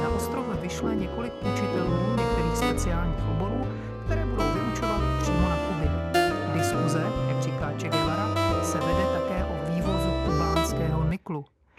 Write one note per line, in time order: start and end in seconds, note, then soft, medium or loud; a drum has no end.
0.00 2.70 B2 medium
0.00 0.41 A#3 medium
0.08 0.52 E2 medium
0.08 0.40 E3 soft
0.08 0.41 B3 soft
0.08 0.41 C#4 medium
0.08 1.85 E4 medium
0.08 1.85 G#4 medium
0.08 0.42 G#4 soft
0.08 2.72 C#5 medium
0.40 0.54 B3 medium
0.53 0.97 D#2 loud
0.53 0.85 E3 medium
0.53 0.85 B3 medium
0.53 0.86 C#4 medium
0.53 0.86 G#4 medium
0.81 0.96 D#3 medium
0.81 0.96 G#3 medium
0.81 0.96 C#4 medium
0.81 0.97 F#4 medium
0.97 1.25 C#2 medium
0.97 1.29 E3 medium
0.97 1.30 B3 medium
0.97 1.30 C#4 medium
0.97 1.30 G#4 medium
1.27 muted upright bass stroke soft
1.41 1.85 G#1 medium
1.41 1.73 E3 medium
1.41 1.74 B3 medium
1.41 1.90 B3 medium
1.41 1.74 C#4 medium
1.41 1.75 G#4 medium
1.71 1.85 E3 medium
1.71 1.85 A3 medium
1.71 1.85 D4 medium
1.71 1.85 F#4 medium
1.85 2.29 B1 medium
1.85 2.17 B3 soft
1.85 2.17 C4 medium
1.85 2.73 D4 medium
1.85 2.18 D4 soft
1.85 2.73 A4 medium
1.85 2.18 A4 soft
1.89 2.19 C#5 medium
2.17 2.58 A#3 medium
2.30 2.73 A1 loud
2.30 2.62 B3 medium
2.30 2.62 D4 medium
2.30 2.63 A4 medium
2.30 2.63 C#5 medium
2.59 2.73 B3 medium
2.59 2.70 B3 loud
2.59 2.73 C4 medium
2.59 2.73 D4 medium
2.59 2.74 G#4 medium
2.74 3.17 E1 medium
2.74 3.06 E3 soft
2.74 3.62 C4 medium
2.74 3.06 D4 soft
2.74 3.62 E4 medium
2.74 3.62 G#4 medium
2.74 3.07 G#4 soft
2.74 3.07 C5 medium
2.74 3.62 D5 medium
3.18 3.61 G#1 medium
3.18 3.50 E3 medium
3.18 3.50 D4 medium
3.18 3.51 G#4 medium
3.18 3.51 C5 medium
3.48 3.61 A3 medium
3.48 3.62 D4 medium
3.48 3.62 G4 medium
3.48 3.62 C5 medium
3.62 4.05 A1 medium
3.62 5.22 B2 medium
3.62 3.94 A3 medium
3.62 3.94 C4 medium
3.62 5.22 G4 medium
3.62 3.95 G4 soft
3.62 5.22 A4 medium
3.62 3.95 B4 medium
3.62 5.22 C5 medium
4.06 4.49 G1 medium
4.06 4.38 A3 medium
4.06 4.39 C4 medium
4.06 4.39 G4 medium
4.06 4.39 B4 medium
4.36 4.50 A3 medium
4.36 4.50 D4 medium
4.36 4.57 E4 loud
4.36 4.50 G4 medium
4.36 4.51 B4 medium
4.51 4.94 B1 medium
4.51 4.82 A3 soft
4.51 4.83 C4 soft
4.51 4.83 G4 medium
4.51 4.84 B4 soft
4.55 4.81 D#4 medium
4.82 5.02 E4 loud
4.95 5.38 C2 medium
4.95 5.26 A3 medium
4.95 5.27 C4 medium
4.95 5.27 G4 medium
4.95 5.27 B4 medium
5.00 5.27 D#4 medium
5.25 5.38 A3 medium
5.25 5.38 D4 medium
5.25 5.84 D4 loud
5.25 5.38 G4 medium
5.25 5.39 C5 medium
5.38 5.82 D2 medium
5.38 5.70 D3 soft
5.38 5.71 F3 soft
5.38 6.27 C4 medium
5.38 5.71 C4 soft
5.38 6.27 E4 medium
5.38 5.72 E4 medium
5.38 6.27 F4 medium
5.38 7.14 D5 medium
5.83 6.26 E2 medium
5.83 6.15 D3 medium
5.83 6.15 F3 medium
5.83 6.16 C4 medium
5.83 6.16 E4 medium
6.15 6.33 F4 loud
6.27 6.59 G2 soft
6.27 6.71 G2 medium
6.27 6.59 F3 medium
6.27 7.15 B3 medium
6.27 6.60 B3 soft
6.27 6.60 D4 medium
6.27 7.15 F4 medium
6.27 7.15 G4 medium
6.31 6.58 D#4 loud
6.58 6.76 F4 loud
6.71 7.02 G2 medium
6.71 7.15 B2 medium
6.71 7.03 F3 medium
6.71 7.16 A3 medium
6.71 7.03 B3 medium
6.71 7.16 D4 medium
6.71 7.04 D4 medium
6.71 7.05 D#4 medium
6.71 7.16 G4 medium
6.71 7.17 B4 medium
7.03 7.61 C4 medium
7.15 7.59 C3 medium
7.15 7.47 C3 medium
7.15 7.48 E3 medium
7.15 7.49 B3 medium
7.15 10.66 C4 medium
7.15 10.66 E4 medium
7.15 10.66 G4 medium
7.15 10.66 D5 medium
7.19 7.49 D4 medium
7.60 8.03 A2 medium
7.60 7.91 C3 medium
7.60 7.92 E3 medium
7.60 7.92 B3 medium
7.60 7.93 D4 medium
7.92 8.09 E4 loud
8.04 8.47 G2 medium
8.04 8.35 C3 medium
8.04 8.36 E3 medium
8.04 8.36 B3 medium
8.04 8.37 D4 medium
8.04 8.35 D#4 loud
8.36 8.54 E4 loud
8.48 8.91 F2 medium
8.48 8.79 C3 medium
8.48 8.80 E3 medium
8.48 8.80 B3 medium
8.48 8.81 D4 medium
8.48 8.80 D#4 medium
8.48 9.16 E4 medium
8.48 9.17 A4 medium
8.48 9.16 B4 medium
8.48 9.17 C5 medium
8.81 9.34 C4 loud
8.92 9.35 E2 medium
8.92 9.24 C3 soft
8.92 9.24 E3 soft
8.92 9.25 B3 medium
8.92 9.25 D4 medium
9.36 9.80 D2 loud
9.36 9.68 C3 medium
9.36 9.68 E3 medium
9.36 9.68 B3 medium
9.36 9.69 D4 medium
9.80 10.24 C2 medium
9.80 10.12 C3 soft
9.80 10.12 E3 soft
9.80 10.13 B3 soft
9.80 10.13 D4 medium
9.85 10.30 E4 medium
10.24 10.68 D2 medium
10.24 10.55 C3 medium
10.24 10.56 E3 medium
10.24 10.67 A3 medium
10.24 10.56 B3 medium
10.24 10.67 D4 medium
10.24 10.57 D4 medium
10.24 10.68 G4 medium
10.24 10.68 B4 medium
10.29 10.55 G4 loud
10.56 10.64 E4 loud
10.68 11.11 C2 medium
10.68 11.00 C3 soft
10.68 11.00 E3 soft
10.68 11.11 A3 medium
10.68 11.01 A3 soft
10.68 11.11 C4 medium
10.68 11.11 D4 soft
10.68 11.01 D4 soft
10.68 11.11 E4 medium
10.68 11.11 G4 medium
10.68 11.11 A4 medium
10.68 11.11 B4 medium
10.68 11.11 D5 medium